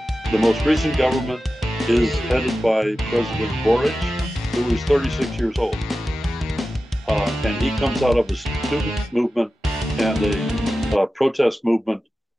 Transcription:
0.00 0.25 G5 loud
0.09 kick loud
0.09 china medium
0.25 0.57 A1 medium
0.25 0.60 A2 loud
0.25 0.43 G5 medium
0.25 kick loud
0.43 0.76 D5 medium
0.43 snare loud
0.43 china medium
0.60 0.76 D#2 loud
0.60 0.76 D#3 medium
0.60 kick loud
0.77 0.93 E2 medium
0.77 0.94 E3 loud
0.77 1.27 E5 medium
0.77 kick loud
0.77 china medium
0.94 1.10 D#2 loud
0.94 1.11 D#3 loud
0.94 kick loud
1.11 1.27 A1 medium
1.11 1.25 A2 medium
1.11 snare loud
1.11 china medium
1.29 1.62 C5 loud
1.46 kick loud
1.46 china medium
1.62 1.94 A1 medium
1.62 1.96 A2 loud
1.62 2.29 A4 loud
1.62 kick loud
1.80 snare loud
1.80 china medium
1.97 2.13 D#2 loud
1.97 2.13 D#3 loud
1.97 kick loud
2.14 2.30 E2 medium
2.14 2.31 E3 loud
2.14 kick loud
2.14 china medium
2.31 2.47 D#2 loud
2.31 2.48 D#3 loud
2.31 kick loud
2.48 2.64 A1 medium
2.48 2.62 A2 medium
2.48 snare loud
2.48 china medium
2.82 high tom medium
2.99 3.31 A1 loud
2.99 3.33 A2 loud
2.99 kick loud
3.07 3.17 C6 loud
3.16 3.30 A5 loud
3.16 mid tom medium
3.30 3.49 D#2 loud
3.30 3.40 G5 loud
3.30 mid tom medium
3.34 3.51 D#3 medium
3.41 3.51 C6 loud
3.50 3.82 C2 loud
3.50 3.84 C3 loud
3.50 3.64 A5 medium
3.50 mid tom medium
3.64 3.76 G5 loud
3.76 4.19 E5 loud
3.84 4.01 D#2 medium
3.84 4.01 D#3 loud
3.84 snare loud
4.01 4.18 F2 loud
4.01 4.18 F3 loud
4.01 kick medium
4.19 kick loud
4.19 crash loud
4.19 china medium
4.36 4.68 A1 loud
4.36 4.70 A2 loud
4.36 kick medium
4.45 kick medium
4.53 snare loud
4.53 china medium
4.70 4.86 D#2 loud
4.70 4.87 D#3 medium
4.70 kick medium
4.87 5.03 E2 medium
4.87 5.04 E3 loud
4.87 kick loud
4.87 china medium
5.04 5.20 D#2 loud
5.04 5.21 D#3 loud
5.04 kick loud
5.13 kick medium
5.21 5.37 A1 medium
5.21 5.35 A2 medium
5.21 snare loud
5.21 china medium
5.39 kick medium
5.56 kick loud
5.56 china medium
5.73 6.04 A1 medium
5.73 6.06 A2 loud
5.73 kick loud
5.81 kick medium
5.90 snare loud
5.90 china medium
6.07 6.23 D#2 medium
6.07 6.23 D#3 loud
6.07 kick loud
6.24 6.40 E2 loud
6.24 6.40 E3 loud
6.24 kick loud
6.24 china medium
6.41 6.57 D#2 loud
6.41 6.57 D#3 loud
6.41 kick medium
6.50 kick medium
6.58 6.74 A1 medium
6.58 6.72 A2 medium
6.58 snare loud
6.58 china medium
6.75 kick medium
6.92 kick loud
6.92 china medium
7.09 7.41 D2 loud
7.09 7.43 D3 loud
7.09 kick medium
7.18 kick medium
7.26 snare loud
7.26 china medium
7.43 7.59 G#2 loud
7.43 7.60 G#3 loud
7.43 kick medium
7.60 7.76 A2 loud
7.60 7.77 A3 loud
7.60 kick loud
7.60 china medium
7.78 7.93 G#2 loud
7.78 7.94 G#3 loud
7.78 kick loud
7.86 kick loud
7.95 8.10 D2 medium
7.95 8.08 D3 medium
7.95 snare loud
7.95 china medium
8.12 kick medium
8.29 kick loud
8.29 china medium
8.46 8.78 D2 loud
8.46 8.79 D3 medium
8.46 kick medium
8.55 kick medium
8.63 snare loud
8.63 china medium
8.80 8.96 G#2 loud
8.80 8.96 G#3 loud
8.80 kick medium
8.97 kick loud
8.97 crash loud
9.65 9.81 D2 loud
9.65 9.81 D3 medium
9.65 9.81 A3 medium
9.65 9.81 D4 loud
9.65 kick loud
9.65 crash loud
9.81 9.98 D2 loud
9.81 9.89 D3 medium
9.81 9.89 A3 medium
9.81 kick medium
9.81 ride medium
9.90 9.98 D3 medium
9.90 9.98 A3 medium
9.90 kick medium
9.99 10.15 D2 medium
9.99 10.14 D3 medium
9.99 10.14 A3 medium
9.99 snare loud
9.99 ride loud
10.15 10.32 D2 medium
10.15 10.23 D3 medium
10.15 10.22 A3 medium
10.15 10.49 A3 medium
10.15 kick medium
10.15 ride medium
10.23 10.31 D3 medium
10.23 10.31 A3 medium
10.23 kick loud
10.32 10.47 D3 medium
10.32 10.49 D3 loud
10.32 10.47 A3 medium
10.32 kick loud
10.32 ride loud
10.49 10.66 A1 loud
10.49 10.56 D3 medium
10.49 10.56 A3 medium
10.49 10.68 A#3 medium
10.49 kick loud
10.49 ride medium
10.57 10.64 D3 medium
10.57 10.65 A3 medium
10.57 kick loud
10.66 10.82 D2 medium
10.66 10.81 D3 medium
10.66 10.81 A3 medium
10.66 10.97 C4 loud
10.66 snare loud
10.66 ride loud
10.82 10.97 C2 loud
10.82 10.90 D3 medium
10.82 10.89 A3 medium
10.82 kick loud
10.82 ride medium
10.90 10.97 D3 medium
10.90 10.97 A3 medium
10.90 kick medium

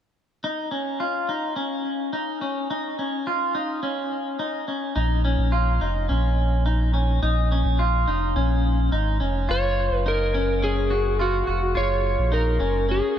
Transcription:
0.44 0.71 D#4 medium
0.71 1.00 C#4 medium
1.00 1.29 F4 medium
1.29 1.56 D#4 medium
1.56 2.13 C#4 medium
2.13 2.41 D#4 medium
2.41 2.70 C#4 medium
2.70 2.98 D#4 medium
2.99 3.27 C#4 medium
3.27 3.55 F4 medium
3.55 3.82 D#4 medium
3.83 4.39 C#4 medium
4.39 4.67 D#4 medium
4.68 4.95 C#4 medium
4.96 5.37 A#1 medium
4.96 5.24 D#4 medium
5.25 5.53 C#4 medium
5.38 5.79 A#1 medium
5.52 5.81 F4 medium
5.81 6.09 F1 medium
5.81 6.09 D#4 medium
6.09 7.19 A#1 loud
6.09 6.65 C#4 medium
6.66 6.93 D#4 medium
6.94 7.22 C#4 medium
7.23 7.63 A#1 loud
7.23 7.51 D#4 medium
7.52 7.80 C#4 medium
7.65 8.06 A#1 medium
7.79 8.08 F4 medium
8.08 8.35 F1 medium
8.08 8.36 D#4 medium
8.36 8.90 A#1 loud
8.36 8.92 C#4 medium
8.92 9.20 G#1 medium
8.92 9.20 D#4 medium
9.20 9.48 F1 medium
9.20 9.49 C#4 medium
9.49 9.90 F#1 medium
9.49 10.06 F4 medium
9.49 9.96 C#5 medium
9.91 11.43 F#1 medium
9.96 10.09 B4 medium
10.06 10.34 D#4 medium
10.06 10.65 A#4 medium
10.34 10.61 C#4 medium
10.62 10.91 C#4 medium
10.62 11.22 G#4 medium
10.90 11.19 F#4 medium
11.19 11.47 F4 medium
11.19 11.60 F#4 medium
11.47 11.75 F1 medium
11.47 11.75 F#4 medium
11.75 12.17 F#1 loud
11.75 12.32 F4 medium
11.75 12.35 C#5 medium
12.19 12.59 A#1 medium
12.32 12.59 D#4 medium
12.32 12.91 A#4 medium
12.60 13.01 F#1 loud
12.60 12.87 C#4 medium
12.89 13.17 C#4 medium
12.89 13.19 G#4 medium

